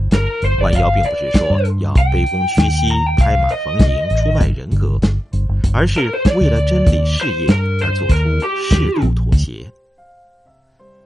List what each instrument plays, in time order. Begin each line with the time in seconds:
0.11 fingered electric bass G1, lead electric guitar A#4, snare, closed hi-hat
0.42 fingered electric bass G1, lead electric guitar C5, closed hi-hat
0.58 fingered electric bass G1, lead electric guitar D5
0.73 fingered electric bass G1, lead electric guitar F5, kick, closed hi-hat
1.03 lead electric guitar D5, closed hi-hat
1.34 muted fingered electric bass stroke, kick, snare, closed hi-hat
1.50 fingered electric bass G2
1.65 closed hi-hat
1.95 fingered electric bass C2, lead electric guitar G5, kick, closed hi-hat
2.26 closed hi-hat
2.57 fingered electric bass D#2, snare, closed hi-hat
2.88 lead electric guitar A#5, closed hi-hat
3.06 lead electric guitar G5
3.18 fingered electric bass C2, lead electric guitar F5, kick, closed hi-hat
3.49 lead electric guitar D#5, closed hi-hat
3.79 fingered electric bass C2, kick, snare, closed hi-hat
4.10 fingered electric bass A1, closed hi-hat
4.40 fingered electric bass G1, kick, closed hi-hat
4.57 muted fingered electric bass stroke
4.71 fingered electric bass G1, closed hi-hat
5.02 fingered electric bass G1, snare, closed hi-hat
5.33 fingered electric bass G1, closed hi-hat
5.49 fingered electric bass G1
5.64 fingered electric bass G1, kick, closed hi-hat
5.94 lead electric guitar A#4, closed hi-hat
6.13 lead electric guitar C5
6.25 muted fingered electric bass stroke, kick, snare, closed hi-hat
6.29 lead electric guitar D5
6.41 fingered electric bass D2
6.56 closed hi-hat
6.86 fingered electric bass D#2, kick, closed hi-hat
7.17 lead electric guitar C5, closed hi-hat
7.48 fingered electric bass G2, lead electric guitar A#4, snare, closed hi-hat
7.79 lead electric guitar C5, closed hi-hat
8.09 fingered electric bass D#2, lead electric guitar A#4, kick, closed hi-hat
8.40 lead electric guitar G4, closed hi-hat
8.71 fingered electric bass D#2, kick, snare, closed hi-hat
9.02 fingered electric bass A#1, closed hi-hat
9.32 fingered electric bass D2, kick, closed hi-hat